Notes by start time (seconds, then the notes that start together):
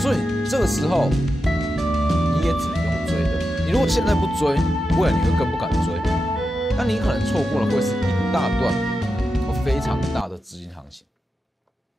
Already playing: G#2 A#3 C#4 D#4 G#4
0.12 hi-hat pedal, ride, muted conga, high conga
0.18 G#4
0.29 ride
0.45 hi-hat pedal, muted conga, low conga
0.62 G#2 A#3 C#4 D#4 F#4, kick, ride
0.78 hi-hat pedal, ride, high conga
0.95 C#3, ride
1.11 kick, snare, hi-hat pedal, muted conga
1.28 kick, ride
1.43 E2 A3 B3 D4 F#4 E5, kick, hi-hat pedal, ride, muted conga
1.61 muted fingered electric bass stroke, snare, ride
1.76 D2 D5, snare, hi-hat pedal
1.94 ride
2.09 E2 A3 B3 D4 F#4, snare, hi-hat pedal, ride, high conga
2.26 ride
2.42 D5, kick, snare, hi-hat pedal
2.59 snare, ride
2.74 E2 E5, hi-hat pedal, ride, muted conga
2.92 A3 B3 D4 F#4, ride
3.07 E2 C#5, hi-hat pedal, muted conga, high conga
3.25 kick, ride
3.40 muted fingered electric bass stroke, hi-hat pedal, ride, high conga
3.57 E2, ride
3.73 A3 B3 D4 E4 B4, kick, snare, hi-hat pedal, muted conga
3.90 A4, kick, ride
4.07 E2 B3 D4 E4, kick, snare, high conga
4.56 E2 B3 D4 E4, kick, snare, high conga
4.89 E2 B3 D4 E4, kick, snare, high conga
5.05 E2 B3 D4 E4, kick, snare, high conga
5.22 E2 B3 D4 E4, kick, snare, high conga
5.70 E2 B3 D4 E4, kick, snare, high conga
6.03 E2 A3 B3 D4 E4 A4, kick, snare, high conga
6.37 B3 B4
6.70 G#2 C#4 C#5, kick, ride
6.87 G#2, snare
7.02 A#3 B3 C#4 F#4 C#5, kick, hi-hat pedal, ride
7.19 G#2, ride
7.36 snare, ride
7.52 G#2 G#3 B3 C#4 G#4
7.69 B3 B4, hi-hat pedal, ride
7.87 snare, ride
8.02 F#2 A#3 A#4, ride
8.18 F#3 A#3 B3 C#4 D#4
8.35 B2 A#3 C#4 F#4, snare, hi-hat pedal, ride
8.53 kick
8.69 snare, ride
9.01 G#2 F#3 F#4, hi-hat pedal, ride
9.18 A#3 B3 C#4 F#4, kick, ride
9.35 D2, kick, ride
9.50 C2, snare
9.68 A3 A4, kick, hi-hat pedal, ride
9.85 D2 A3 C4 E4 F#4 A4
10.01 muted fingered electric bass stroke, snare, ride
10.17 D2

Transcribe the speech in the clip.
所以这个时候你也只能用追的。你如果现在不追，未来你会更不敢追，那你可能错过了会是一大段哦非常大的资金行情。